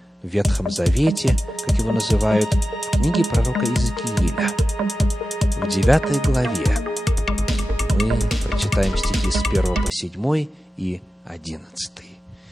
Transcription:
0.45 0.53 G#3 loud
0.45 9.90 G#4 medium
0.45 kick loud
0.45 closed hi-hat medium
0.55 closed hi-hat medium
0.66 0.69 G#3 loud
0.70 9.90 D#5 medium
0.75 8.13 A#5 medium
0.75 closed hi-hat medium
0.86 0.92 A#4 medium
0.86 kick loud
0.86 closed hi-hat medium
0.97 closed hi-hat medium
1.07 1.15 G#3 loud
1.17 closed hi-hat medium
1.28 1.31 G#3 loud
1.28 kick loud
1.28 closed hi-hat medium
1.38 closed hi-hat medium
1.48 1.54 A#4 medium
1.59 closed hi-hat medium
1.69 1.77 G#3 loud
1.69 kick loud
1.69 closed hi-hat medium
1.79 closed hi-hat medium
1.90 1.93 G#3 loud
2.00 closed hi-hat medium
2.10 2.16 A#4 medium
2.10 kick loud
2.10 closed hi-hat medium
2.21 closed hi-hat medium
2.31 2.39 G#3 loud
2.41 closed hi-hat medium
2.52 2.55 G#3 loud
2.52 kick loud
2.52 closed hi-hat medium
2.62 closed hi-hat medium
2.72 2.78 A#4 medium
2.83 closed hi-hat medium
2.93 3.01 G#3 loud
2.93 kick loud
2.93 closed hi-hat medium
3.03 closed hi-hat medium
3.14 3.17 G#3 loud
3.24 closed hi-hat medium
3.34 3.40 A#4 medium
3.34 kick loud
3.34 closed hi-hat medium
3.45 closed hi-hat medium
3.55 3.63 G#3 loud
3.65 closed hi-hat medium
3.76 3.79 G#3 loud
3.76 kick loud
3.76 closed hi-hat medium
3.86 closed hi-hat medium
3.97 4.02 A#4 medium
4.07 closed hi-hat medium
4.17 4.26 G#3 loud
4.17 kick loud
4.17 closed hi-hat medium
4.28 closed hi-hat medium
4.38 4.41 G#3 loud
4.48 closed hi-hat medium
4.59 4.64 A#4 medium
4.59 kick loud
4.59 closed hi-hat medium
4.69 closed hi-hat medium
4.79 4.88 G#3 loud
4.90 closed hi-hat medium
5.00 5.03 G#3 loud
5.00 kick loud
5.00 closed hi-hat medium
5.10 closed hi-hat medium
5.21 5.26 A#4 medium
5.31 closed hi-hat medium
5.41 5.50 G#3 loud
5.41 kick loud
5.41 closed hi-hat medium
5.52 closed hi-hat medium
5.62 5.65 G#3 loud
5.72 closed hi-hat medium
5.83 5.88 A#4 medium
5.83 kick loud
5.83 closed hi-hat medium
5.93 closed hi-hat medium
6.03 6.12 G#3 loud
6.14 closed hi-hat medium
6.24 6.27 G#3 loud
6.24 kick loud
6.24 closed hi-hat medium
6.34 closed hi-hat medium
6.45 6.50 A#3 loud
6.55 closed hi-hat medium
6.65 6.71 D#4 medium
6.65 kick loud
6.65 closed hi-hat medium
6.76 6.79 A#3 medium
6.76 closed hi-hat medium
6.86 6.92 G#4 medium
6.97 closed hi-hat medium
7.07 7.12 A#4 medium
7.07 kick loud
7.07 closed hi-hat medium
7.07 high woodblock soft
7.17 7.24 G#1 medium
7.17 closed hi-hat medium
7.28 7.34 G#1 loud
7.28 7.36 G#3 loud
7.28 high woodblock medium
7.38 7.45 G#1 medium
7.38 closed hi-hat medium
7.48 7.52 G#3 loud
7.48 kick loud
7.48 snare loud
7.48 closed hi-hat medium
7.59 7.65 G#1 medium
7.59 closed hi-hat medium
7.59 high woodblock soft
7.69 7.76 G#1 loud
7.69 7.74 A#4 medium
7.79 7.86 G#1 medium
7.79 closed hi-hat medium
7.79 high woodblock soft
7.90 7.98 G#3 loud
7.90 kick loud
7.90 closed hi-hat medium
8.00 8.07 G#1 medium
8.00 9.90 B5 medium
8.00 closed hi-hat medium
8.00 high woodblock medium
8.10 8.17 G#1 loud
8.10 8.14 G#3 loud
8.21 8.28 G#1 medium
8.21 closed hi-hat medium
8.31 8.37 A#4 medium
8.31 kick loud
8.31 snare loud
8.31 closed hi-hat medium
8.31 high woodblock soft
8.41 8.48 G#1 medium
8.41 closed hi-hat medium
8.52 8.59 G#1 loud
8.52 8.60 G#3 loud
8.52 high woodblock soft
8.62 8.69 G#2 medium
8.62 closed hi-hat medium
8.72 8.76 G#3 loud
8.72 kick loud
8.72 closed hi-hat medium
8.72 high woodblock medium
8.83 8.90 D#1 medium
8.83 snare soft
8.83 closed hi-hat medium
8.93 9.00 D#1 loud
8.93 8.99 A#4 medium
9.03 9.10 D#1 medium
9.03 closed hi-hat medium
9.03 high woodblock soft
9.14 9.22 G#3 loud
9.14 kick loud
9.14 snare loud
9.14 closed hi-hat medium
9.24 9.31 A#1 medium
9.24 closed hi-hat medium
9.24 high woodblock soft
9.34 9.41 A#1 loud
9.34 9.38 G#3 loud
9.45 9.52 A#1 medium
9.45 closed hi-hat medium
9.45 high woodblock medium
9.55 9.61 A#4 medium
9.55 kick loud
9.55 closed hi-hat medium
9.65 9.72 G#1 medium
9.65 closed hi-hat medium
9.76 9.83 G#1 loud
9.76 9.84 G#3 loud
9.76 high woodblock soft
9.86 9.90 G#1 medium
9.86 closed hi-hat medium

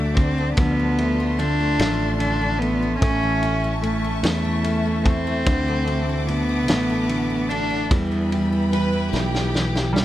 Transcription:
0.00 0.54 D2 medium
0.00 0.16 D3 medium
0.00 0.58 F#3 medium
0.00 0.16 A3 medium
0.00 0.38 A3 medium
0.00 0.17 D4 medium
0.00 0.56 F#4 medium
0.00 2.98 D5 medium
0.00 2.98 A5 medium
0.00 0.55 D6 medium
0.15 0.56 D3 medium
0.15 0.55 C4 medium
0.15 1.39 D4 medium
0.15 kick medium
0.15 ride soft
0.38 1.19 A3 medium
0.56 1.76 D2 medium
0.56 1.37 D3 medium
0.56 0.78 F3 medium
0.56 1.40 B3 loud
0.56 3.00 F4 medium
0.56 3.00 C6 medium
0.56 kick medium
0.56 ride medium
0.79 1.79 F3 medium
0.98 1.78 A3 medium
0.98 ride soft
1.20 1.60 A3 medium
1.38 2.19 D3 medium
1.38 2.20 C4 medium
1.38 2.18 D4 loud
1.38 ride soft
1.60 2.41 A3 medium
1.79 2.98 A1 medium
1.79 1.99 F3 medium
1.79 2.59 A3 medium
1.79 snare loud
1.79 ride medium
2.00 3.02 F3 medium
2.19 3.00 D3 medium
2.19 2.62 C4 medium
2.19 2.60 D4 medium
2.19 ride soft
2.41 2.82 A3 medium
2.59 3.00 A3 medium
2.59 2.99 B3 medium
2.59 ride soft
2.82 3.64 A3 medium
3.00 4.20 A1 loud
3.00 3.23 E3 medium
3.00 3.80 A3 medium
3.00 3.78 C#4 loud
3.00 10.04 E4 medium
3.00 5.44 E5 medium
3.00 5.45 A5 medium
3.00 5.45 C#6 medium
3.00 kick loud
3.00 ride medium
3.23 4.24 E3 medium
3.42 3.83 C#4 medium
3.42 4.22 E4 medium
3.42 ride soft
3.64 4.04 A3 medium
3.82 4.62 A3 medium
3.82 4.21 A3 medium
3.82 4.64 C#4 medium
3.82 ride soft
4.04 4.85 A3 medium
4.23 5.42 E2 medium
4.23 4.44 E3 medium
4.23 5.05 A3 medium
4.23 5.03 E4 medium
4.23 snare loud
4.23 ride medium
4.44 5.46 E3 medium
4.64 5.44 A3 medium
4.64 5.06 C#4 medium
4.64 ride soft
4.86 5.26 A3 medium
5.03 6.29 C4 loud
5.03 5.45 E4 medium
5.03 kick medium
5.03 ride soft
5.27 5.67 A3 medium
5.46 6.69 D2 loud
5.46 6.25 D3 medium
5.46 6.68 E3 medium
5.46 7.89 A4 medium
5.46 7.89 F#5 medium
5.46 7.89 D6 medium
5.46 kick loud
5.46 ride medium
5.68 6.88 A3 medium
5.86 6.66 A3 medium
5.86 6.28 F#4 medium
5.86 ride soft
6.09 6.48 D4 medium
6.27 7.07 D3 medium
6.27 7.51 B3 loud
6.27 7.08 F#4 medium
6.27 ride soft
6.49 7.29 D4 medium
6.68 7.87 A1 medium
6.68 7.91 E3 medium
6.68 7.49 A3 medium
6.68 snare loud
6.68 ride medium
6.90 8.00 A3 medium
7.09 7.88 D3 medium
7.09 7.49 F#4 medium
7.09 ride soft
7.30 7.69 D4 medium
7.49 7.90 A3 medium
7.49 7.92 D4 medium
7.49 7.99 F#4 medium
7.49 ride soft
7.70 7.99 D4 medium
7.91 9.10 E2 loud
7.91 8.30 E3 medium
7.91 9.12 E3 medium
7.91 9.54 G3 loud
7.91 10.04 B4 medium
7.91 10.04 G5 medium
7.91 10.04 B5 medium
7.91 kick medium
7.91 ride medium
8.12 9.34 B3 medium
8.32 8.70 E3 medium
8.32 8.73 G4 medium
8.32 ride soft
8.52 8.92 E4 medium
8.71 9.11 E3 medium
8.71 9.54 G4 medium
8.71 9.10 B4 loud
8.71 ride soft
8.93 9.74 E4 medium
9.12 10.04 B1 medium
9.12 9.52 E3 medium
9.12 10.04 E3 medium
9.12 10.04 G4 loud
9.12 snare medium
9.35 10.04 B3 medium
9.35 snare medium
9.54 9.93 E3 soft
9.54 9.95 G4 medium
9.54 snare medium
9.75 10.04 E4 medium
9.75 snare medium
9.93 10.04 E3 medium
9.93 10.04 G3 medium
9.93 10.04 G4 medium
9.93 snare loud

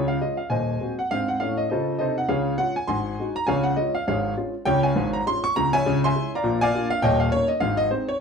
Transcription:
0.00 0.17 C#2 medium
0.00 0.17 C#3 medium
0.08 0.18 F5 medium
0.21 0.37 G#3 soft
0.21 0.38 C#4 soft
0.21 0.38 F4 soft
0.21 0.36 D#5 medium
0.37 0.48 F5 medium
0.50 0.76 D#1 medium
0.50 0.75 D#2 medium
0.50 0.95 C5 medium
0.50 0.95 D#5 medium
0.50 0.91 G#5 medium
0.81 0.97 G#3 soft
0.81 0.97 C4 soft
0.81 0.97 F#4 medium
0.99 1.08 F#5 medium
1.11 1.35 G#2 medium
1.11 1.36 C4 medium
1.11 1.26 F5 loud
1.28 1.38 F#5 medium
1.40 1.64 A2 medium
1.40 1.65 C#4 medium
1.40 1.55 F5 loud
1.57 1.67 D#5 medium
1.70 1.94 C#3 medium
1.70 1.95 F4 medium
1.70 1.98 A4 medium
1.70 1.98 C5 medium
1.70 1.95 D#5 medium
1.99 2.23 C3 medium
1.99 2.24 D#4 medium
1.99 2.16 A4 medium
1.99 2.16 C5 medium
1.99 2.14 D#5 medium
2.18 2.27 F#5 medium
2.28 2.54 C#2 medium
2.28 2.54 C#3 medium
2.28 2.56 G#4 medium
2.28 2.56 C#5 medium
2.28 2.54 F5 loud
2.58 2.75 G#3 soft
2.58 2.75 C#4 soft
2.58 2.75 F4 medium
2.58 2.73 F#5 loud
2.76 2.86 G#5 loud
2.87 3.13 G#1 medium
2.87 3.13 G#2 medium
2.87 3.32 F#5 medium
2.87 3.32 G#5 medium
2.87 3.28 C6 loud
3.20 3.35 G#3 soft
3.20 3.35 D#4 soft
3.20 3.35 F#4 medium
3.36 3.45 A#5 loud
3.47 3.72 C#2 medium
3.47 3.72 C#3 medium
3.47 3.64 C#5 loud
3.47 3.64 F5 medium
3.47 3.62 G#5 loud
3.63 3.74 F#5 loud
3.76 3.93 G#3 soft
3.76 3.94 C#4 medium
3.76 3.94 F4 medium
3.76 3.92 D#5 loud
3.95 4.04 F5 loud
4.07 4.32 G#1 medium
4.07 4.32 G#2 medium
4.07 4.35 G#4 medium
4.07 4.34 C#5 medium
4.07 4.32 F5 loud
4.37 4.53 G#3 soft
4.37 4.54 C#4 soft
4.37 4.53 F4 medium
4.65 4.89 C#2 loud
4.65 4.89 C#3 medium
4.65 4.83 C#5 loud
4.65 4.80 G5 loud
4.83 5.11 C#5 medium
4.83 5.11 F5 medium
4.83 5.08 G#5 loud
4.95 5.19 G#1 medium
4.95 5.19 G#2 medium
5.13 5.23 A#5 loud
5.27 5.42 G#3 medium
5.27 5.43 C#4 medium
5.27 5.43 F4 medium
5.27 5.41 C6 loud
5.44 5.53 C#6 loud
5.56 5.79 C#2 medium
5.56 5.79 C#3 medium
5.56 5.70 A#5 loud
5.73 6.02 C#5 loud
5.73 6.02 E5 medium
5.73 5.99 G#5 loud
5.86 6.10 C#2 medium
5.86 6.10 C#3 loud
6.04 6.32 E5 medium
6.04 6.32 G#5 loud
6.04 6.29 C6 loud
6.16 6.31 G#3 medium
6.16 6.32 E4 medium
6.35 6.60 D5 medium
6.35 6.60 F5 medium
6.35 6.58 A#5 loud
6.44 6.68 A#1 medium
6.44 6.68 A#2 loud
6.61 6.89 D5 loud
6.61 6.89 F5 loud
6.61 6.86 G#5 loud
6.74 6.90 A#3 medium
6.74 6.91 D4 soft
6.74 6.91 F4 medium
6.90 7.00 F5 loud
7.02 7.28 D#1 medium
7.02 7.27 D#2 loud
7.02 7.19 C#5 loud
7.02 7.20 D#5 loud
7.02 7.17 G5 loud
7.20 7.30 F5 loud
7.32 7.48 A#3 medium
7.32 7.49 C#4 medium
7.32 7.49 D#4 medium
7.32 7.47 C#5 loud
7.48 7.58 D#5 loud
7.60 7.86 G#1 medium
7.60 7.86 G#2 medium
7.60 7.76 F5 loud
7.77 7.88 D#5 loud
7.91 8.07 G#3 soft
7.91 8.07 C4 soft
7.91 8.08 D#4 soft
7.91 8.06 C5 medium
8.09 8.18 C#5 loud

